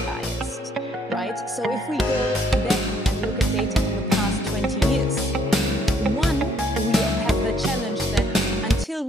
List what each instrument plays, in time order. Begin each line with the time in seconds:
Already playing: fm bass A#1, fm electric piano A#2 F4 G#4 A#4 C#5
0.23 fm bass A#1, muted clean electric guitar stroke, closed hi-hat
0.41 clean electric guitar C4
0.76 clean electric guitar C#4
0.94 fm electric piano F#5, muted clean electric guitar stroke
1.12 clean electric guitar A#3, fm electric piano F5
1.29 fm electric piano G#5
1.64 clean electric guitar G#3, fm electric piano A#5
1.99 fm bass G#1, fm electric piano G#2 F#4 G#4 C5 D#5, ambient pad F#3 G#3 C4, clean electric guitar G#3, kick, crash
2.35 fm bass G#1, muted clean electric guitar stroke, closed hi-hat
2.53 clean electric guitar C4, kick
2.70 fm bass G#1, clean electric guitar G#3, snare, closed hi-hat, tambourine
2.88 muted clean electric guitar stroke
3.06 fm bass G#1, kick, closed hi-hat
3.23 clean electric guitar A#3
3.41 fm bass G#1, muted clean electric guitar stroke, kick, closed hi-hat
3.59 clean electric guitar C4
3.76 fm bass G#1, clean electric guitar D#4, kick, closed hi-hat
4.12 fm bass G#1, clean electric guitar C4, snare, closed hi-hat, tambourine
4.47 fm bass G#1, muted clean electric guitar stroke, closed hi-hat
4.64 clean electric guitar C4
4.81 fm bass C#2, fm electric piano C#3 E4 G#4 A#4 C#5, ambient pad C#3 A#3 E4, clean electric guitar C#4, kick, closed hi-hat
5.17 fm bass C#2, muted clean electric guitar stroke, closed hi-hat
5.35 clean electric guitar C4
5.52 fm bass C#2, clean electric guitar A#3, snare, closed hi-hat, tambourine
5.88 fm bass C#2, muted clean electric guitar stroke, kick, closed hi-hat
6.06 clean electric guitar C4
6.23 fm bass C#2, kick, closed hi-hat
6.41 clean electric guitar C#4
6.58 fm bass C#2, fm electric piano G#5, muted clean electric guitar stroke, closed hi-hat
6.76 clean electric guitar A#3, closed hi-hat
6.94 fm bass C#2, fm electric piano E5, snare, closed hi-hat, tambourine
7.28 fm bass F#1, ambient pad F#3 D#4 A#4, clean electric guitar G#3, fm electric piano D#4 F#4 A#4 C#5, kick, closed hi-hat
7.64 clean electric guitar F#3, closed hi-hat
8.00 fm bass F#1, muted clean electric guitar stroke, closed hi-hat
8.17 clean electric guitar A#3, kick
8.35 fm bass F#1, clean electric guitar G#3, snare, closed hi-hat, tambourine
8.53 muted clean electric guitar stroke
8.70 fm bass F#1, kick, closed hi-hat